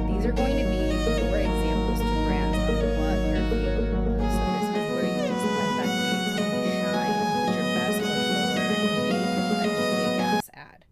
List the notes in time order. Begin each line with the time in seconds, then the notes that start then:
Already playing: G#1 F#3 A#3 D#4
0.11 F#3
0.24 A#3
0.37 A#3 C#5
0.52 D#4
0.65 F#3
0.79 D#4
0.91 F#3 D#5
1.06 A#3
1.17 A#3 C#5
1.33 D#4
1.45 F#3 A#4
1.61 D#4
1.75 F#3
1.88 A#3
1.99 A#3 A#4
2.15 D#4
2.29 F#3
2.43 D#4
2.53 F#3 D#5
2.68 A#3
2.81 A#3 C#5
2.97 D#4
3.11 F#3
3.24 D#4
3.35 F#3 F#4
3.51 A#3
3.65 C#5
3.78 A#3
3.92 F#3
4.05 A#3
4.20 A#3 G#4
4.33 F#3
4.47 F#3
4.61 G#3
4.74 G#3 D#5, mid tom
4.88 B3
5.02 F#3
5.16 B3
5.29 F#3 B4
5.43 G#3
5.56 G#3, mid tom
5.70 B3
5.84 F#3 F#5
5.98 B3
6.12 F#3
6.25 G#3
6.37 G#3 D#5, mid tom
6.52 B3
6.65 F#3
6.80 B3
6.94 F#3 G#5
7.08 G#3
7.19 G#3, mid tom
7.34 B3
7.47 F#3 D#5
7.60 B3
7.75 F#3
7.88 G#3
8.00 G#3 F#5, mid tom
8.15 B3
8.29 F#3
8.42 B3
8.56 F#3 D#5
8.69 G#3
8.82 G#3, mid tom
8.96 B3
9.09 F#3 F5
9.23 B3
9.36 F#3
9.50 G#3
9.64 G#3 D#5, mid tom
9.78 B3
9.91 F#3
10.05 B3
10.18 F#3 G#5
10.32 G#3